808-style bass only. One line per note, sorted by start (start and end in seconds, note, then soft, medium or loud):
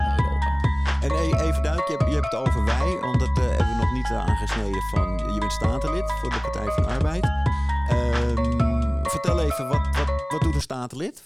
0.00 0.18 C#2 loud
0.19 0.62 C#2 loud
0.64 1.30 C#2 loud
1.32 1.76 C#2 loud
2.01 2.22 C#2 loud
2.46 2.90 C#2 loud
3.14 3.36 C#2 loud
3.37 3.59 C#2 loud
3.60 3.82 G#1 loud
3.82 4.26 G#1 loud
4.28 4.93 G#1 loud
4.96 5.62 G#1 loud
5.64 6.23 G#1 loud
6.21 6.75 A#1 loud
6.78 7.00 G#1 loud
7.01 7.22 G#1 loud
7.23 7.45 C#2 loud
7.46 7.90 C#2 loud
7.91 8.57 C#2 loud
8.60 9.03 C#2 loud
9.28 9.50 C#2 loud
9.73 10.17 C#2 loud
10.42 10.61 C#2 loud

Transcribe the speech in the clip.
naar Europa. En e- even duik, je hebt, je hebt het over wij, want dat hebben we nog niet aangesneden van, je bent statenlid voor de Partij van de Arbeid. Ehm, vertel even, wat, wat, wat doet een statenlid?